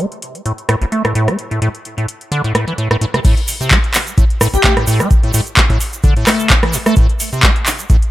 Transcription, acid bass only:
0.46 A2
0.69 A2
0.81 A1
0.92 A3
1.05 A2
1.15 A2
1.28 A3
1.51 A2
1.62 A2
1.98 A2
2.32 D3
2.44 A2
2.55 A2
2.68 E3
2.78 A2
2.91 A2
3.01 A2
3.14 C3
3.25 A2
3.61 C3
3.71 A3
4.18 A2
4.41 A2
4.54 A1
4.64 A3
4.77 A2
4.87 A2
5.00 A3
5.23 A2
5.34 A2
5.70 A2
6.04 D3
6.16 A2
6.27 A3
6.50 E3
6.63 E3
6.74 A2
6.86 A3
6.97 A2
7.33 C3
7.43 A3
7.90 A2

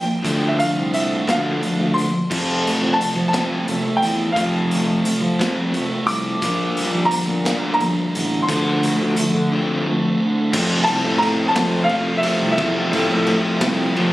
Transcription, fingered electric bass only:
0.25 D2
0.76 C2
1.28 D2
1.80 D2
2.32 F2
2.83 F2
3.16 F3
3.68 F2
4.03 E2
4.36 F2
4.87 F2
5.21 F3
5.72 F2
6.06 C2
6.43 A#1
6.93 A#1
7.29 A#2
7.80 A#1
8.15 A1
8.49 D2
9.02 D2
9.34 D3
10.54 F2
10.89 C2
11.05 A2
11.56 F2
12.42 C2
12.58 E2
12.92 A2
13.12 A2
13.61 C2
13.98 F3

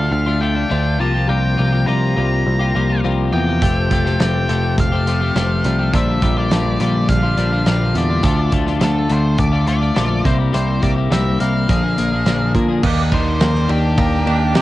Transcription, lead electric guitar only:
Already playing: F5
0.13 F5
0.41 G5
1.00 A5
1.29 G5
1.87 A#5
3.33 G5
4.20 G5
4.80 F5
5.96 E5
6.38 D5
6.81 D5
7.09 F5
7.68 F5
7.98 D5
8.84 A4
9.12 C5
9.40 D5
9.68 D5
10.26 C5
10.55 C5
10.83 D5
11.12 E5
11.40 F5
13.14 C5
13.71 G4
14.56 G4

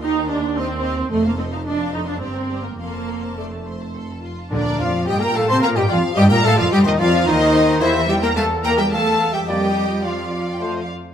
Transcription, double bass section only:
Already playing: D#2
1.11 F1
2.21 G1
2.79 F1
4.52 D2
4.81 F2
5.08 G2
5.22 A#2
5.36 A2
5.50 C3
5.64 A#2
5.77 G2
5.90 F2
6.18 G2
6.31 A#2
6.45 A2
6.60 F2
6.73 G2
6.87 D#2
7.00 F2
7.28 D#2
7.82 E2
9.48 F2

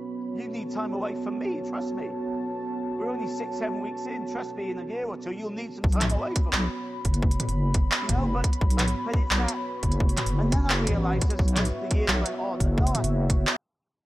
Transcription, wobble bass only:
5.84 B1
6.53 B1
7.05 F#1
7.48 F#1
8.09 F#1
8.61 B1
9.31 B1
9.83 F#1
10.26 F#1
10.87 A1
11.39 B1
12.08 B1
12.60 F#1
13.04 F#1

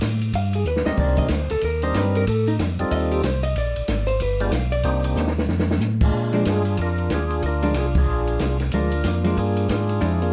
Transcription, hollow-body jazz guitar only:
0.35 F5
0.55 G#4
0.67 B4
0.86 D#5
1.00 D5
1.18 D#5
1.31 C5
1.51 A4
1.65 A#4
1.83 C5
1.97 B4
2.17 A#4
2.28 A4
2.48 D#4
2.92 D#5
3.12 G4
3.25 C5
3.43 D#5
3.58 D5
4.07 C5
4.22 B4
4.41 D5
4.53 F5
4.72 D5
6.33 F3 G#3 D4
7.63 F3 G#3 D4
8.74 F3 G#3 D4
9.24 F3 G#3 D4
10.01 F3 G#3 D4

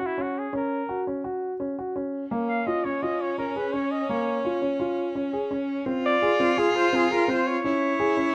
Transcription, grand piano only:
0.00 F#4
0.18 C#4
0.53 C#4
0.89 F#4
1.07 C#4
1.24 F#4
1.60 C#4
1.79 F#4
1.96 C#4
2.31 A#3
2.67 F4
2.85 C#4
3.03 F4
3.38 C#4
3.56 G#4
3.74 C#4
4.09 A#3
4.45 F4
4.62 C#4
4.80 F4
5.15 C#4
5.33 G#4
5.51 C#4
5.86 C4
6.22 G#4
6.40 C4
6.57 G#4
6.93 C4
7.11 G#4
7.28 C4
7.64 C#4
7.99 G#4
8.17 C#4

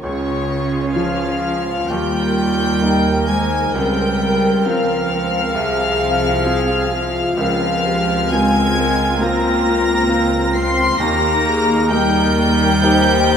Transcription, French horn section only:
1.93 G4
2.86 A#4
3.29 C5
3.77 A#4
5.56 G#4
6.47 G#4
6.92 F4
7.38 A#4
7.84 G4
8.30 F4
8.76 A#4
9.22 F4
10.98 G4
11.46 G#4
11.90 A#4
12.83 C5

